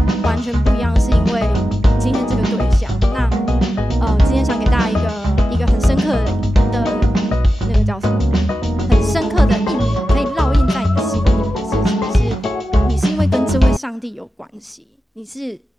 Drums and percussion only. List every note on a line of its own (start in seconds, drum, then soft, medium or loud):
0.08 snare medium
0.24 snare soft
0.24 closed hi-hat soft
0.37 open hi-hat medium
0.53 closed hi-hat medium
0.66 kick medium
0.66 closed hi-hat medium
0.96 kick medium
0.96 closed hi-hat medium
1.12 kick medium
1.12 closed hi-hat medium
1.26 snare loud
1.42 closed hi-hat soft
1.55 closed hi-hat medium
1.71 closed hi-hat soft
1.84 kick loud
1.84 closed hi-hat medium
2.01 closed hi-hat soft
2.14 closed hi-hat medium
2.31 closed hi-hat medium
2.43 snare loud
2.60 closed hi-hat soft
2.72 kick medium
2.72 open hi-hat medium
2.89 closed hi-hat medium
3.01 kick medium
3.01 closed hi-hat medium
3.32 closed hi-hat medium
3.48 closed hi-hat medium
3.61 snare loud
3.90 closed hi-hat medium
4.07 closed hi-hat soft
4.20 kick loud
4.20 closed hi-hat medium
4.36 closed hi-hat soft
4.50 closed hi-hat medium
4.66 kick medium
4.66 closed hi-hat soft
4.79 snare loud
4.96 snare soft
4.96 closed hi-hat soft
5.09 open hi-hat medium
5.25 closed hi-hat medium
5.38 kick medium
5.38 closed hi-hat medium
5.55 closed hi-hat soft
5.67 kick medium
5.67 closed hi-hat medium
5.84 kick medium
5.84 closed hi-hat medium
5.97 snare loud
6.26 closed hi-hat medium
6.43 closed hi-hat medium
6.56 kick loud
6.56 closed hi-hat medium
6.72 closed hi-hat soft
6.86 closed hi-hat medium
7.02 kick medium
7.02 closed hi-hat soft
7.15 snare loud
7.32 closed hi-hat soft
7.45 kick medium
7.45 open hi-hat medium
7.61 closed hi-hat medium
7.74 kick medium
7.74 closed hi-hat medium
8.04 closed hi-hat medium
8.20 closed hi-hat medium
8.34 snare medium
8.50 closed hi-hat soft
8.63 closed hi-hat medium
8.79 closed hi-hat medium
8.92 kick loud
8.92 closed hi-hat medium
9.09 closed hi-hat soft
9.22 closed hi-hat medium
9.38 kick medium
9.38 closed hi-hat medium
9.51 snare loud
9.68 snare soft
9.68 closed hi-hat soft
9.80 open hi-hat medium
9.96 closed hi-hat medium
10.09 kick medium
10.09 closed hi-hat medium
10.26 closed hi-hat soft
10.39 closed hi-hat medium
10.55 kick medium
10.55 closed hi-hat medium
10.68 snare loud
10.85 closed hi-hat soft
10.98 closed hi-hat medium
11.14 closed hi-hat medium
11.27 kick loud
11.27 closed hi-hat loud
11.43 closed hi-hat soft
11.56 closed hi-hat medium
11.73 closed hi-hat soft
11.85 snare medium
12.02 snare soft
12.02 closed hi-hat soft
12.15 kick medium
12.15 open hi-hat medium
12.31 closed hi-hat medium
12.44 closed hi-hat medium
12.60 closed hi-hat soft
12.73 kick medium
12.73 closed hi-hat medium
12.90 closed hi-hat medium
13.03 snare loud
13.20 closed hi-hat soft
13.32 closed hi-hat medium
13.49 closed hi-hat soft
13.62 kick loud
13.62 closed hi-hat loud